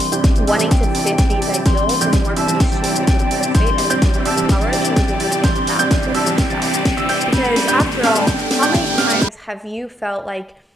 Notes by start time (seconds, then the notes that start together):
Already playing: E3 G3 C4 D4 E4 G4 D5 C6, riser
0.00 C2, open hi-hat
0.12 E3 G3 C4 D4 E4 G4 D5 G5 G6, closed hi-hat, shaker
0.24 kick, snare, closed hi-hat, shaker
0.36 closed hi-hat, shaker
0.47 G1 C4 E4 G4 D5 E5 A5 E6, open hi-hat
0.58 E3 G3 C4 D4, closed hi-hat, shaker
0.71 G5, kick, snare, closed hi-hat, shaker
0.83 C4 E4 G4 D5 A5 A6, closed hi-hat, shaker
0.95 C2, open hi-hat
1.07 C2, closed hi-hat, shaker
1.18 C4 E4 G4 D5 A5 A6, kick, snare, closed hi-hat, shaker
1.30 closed hi-hat, shaker
1.42 C2, open hi-hat
1.54 closed hi-hat, shaker
1.65 E3 G3 C4 D4 E4 G4 D5 G5 C6 G6, kick, snare, closed hi-hat, shaker
1.77 closed hi-hat, shaker
1.89 C2, open hi-hat
2.01 E3 G3 C4 D4 E4 G4 D5 G5 G6, closed hi-hat, shaker
2.13 kick, snare, closed hi-hat, shaker
2.25 closed hi-hat, shaker
2.37 G1 C4 E4 G4 D5 E5 A5 E6, open hi-hat
2.47 E3 G3 C4 D4, closed hi-hat, shaker
2.60 G5, kick, snare, closed hi-hat, shaker
2.72 C4 E4 G4 D5 A5 A6, closed hi-hat, shaker
2.84 C2, open hi-hat
2.96 C2, closed hi-hat, shaker
3.07 C4 E4 G4 D5 A5 A6, kick, snare, closed hi-hat, shaker
3.19 closed hi-hat, shaker
3.31 C2, open hi-hat
3.43 closed hi-hat, shaker
3.54 E3 G3 C4 D4 E4 G4 D5 G5 C6 G6, kick, snare, closed hi-hat, shaker
3.66 closed hi-hat, shaker
3.78 C2, open hi-hat
3.89 E3 G3 C4 D4 E4 G4 D5 G5 G6, closed hi-hat, shaker
4.02 kick, snare, closed hi-hat, shaker
4.14 closed hi-hat, shaker
4.25 G1 C4 E4 G4 D5 E5 A5 E6, open hi-hat
4.36 E3 G3 C4 D4, closed hi-hat, shaker
4.42 A5
4.49 G5, kick, snare, closed hi-hat, shaker
4.61 C4 E4 G4 D5 A5 A6, closed hi-hat, shaker
4.73 C2, open hi-hat
4.85 C2, closed hi-hat, shaker
4.96 C4 E4 G4 D5 A5 A6, kick, snare, closed hi-hat, shaker
5.08 closed hi-hat, shaker
5.20 C2, open hi-hat
5.32 closed hi-hat, shaker
5.43 E3 G3 C4 D4 E4 G4 D5 G5 C6 G6, kick, snare, closed hi-hat, shaker
5.55 closed hi-hat, shaker
5.67 C2, open hi-hat
5.79 E3 G3 C4 D4 E4 G4 D5 G5 G6, shaker
5.91 kick, snare, closed hi-hat, shaker
6.03 closed hi-hat, shaker
6.15 G1 C4 E4 G4 D5 E5 A5 E6, open hi-hat
6.25 E3 G3 C4 D4, closed hi-hat, shaker
6.38 G5, kick, snare, closed hi-hat, shaker
6.50 C4 E4 G4 D5 A5 A6, closed hi-hat, shaker
6.62 C2, open hi-hat
6.74 C2, closed hi-hat, shaker
6.85 kick, snare, closed hi-hat, shaker
6.97 C4 E4 G4 D5 E5 E6, closed hi-hat, shaker
7.09 G1 C4 E4 G4 D5 G5 G6, open hi-hat
7.21 closed hi-hat, shaker
7.32 G3 A3 B3 D4 G4 A4 B4 G5 B5 G6, kick, snare, closed hi-hat, shaker
7.44 closed hi-hat, shaker
7.56 G1, snare, open hi-hat
7.67 G3 A3 B3 D4 G4 B4 G5 G6, closed hi-hat, shaker
7.80 kick, snare, closed hi-hat, shaker
7.92 closed hi-hat, shaker
8.03 F1 A3 D4 G4 B4 F5 A5 F6, snare, open hi-hat
8.14 G3 A3 B3 D4, closed hi-hat, shaker
8.27 A3 D4 G4 B4 G5 G6, kick, snare, closed hi-hat, shaker
8.39 closed hi-hat, shaker
8.51 G1, snare, open hi-hat
8.62 G1 G3 A3 B3 D4 G4 B4 G5 G6, closed hi-hat, shaker
8.74 kick, snare, closed hi-hat, shaker
8.86 closed hi-hat, shaker
8.98 G1 A3 D4 G4 B4 F5 F6, snare, open hi-hat
9.09 G3 A3 B3 D4, closed hi-hat, shaker
9.21 G3 A3 B3 D4 G4 B4 G5 B5 G6, kick, snare, closed hi-hat, shaker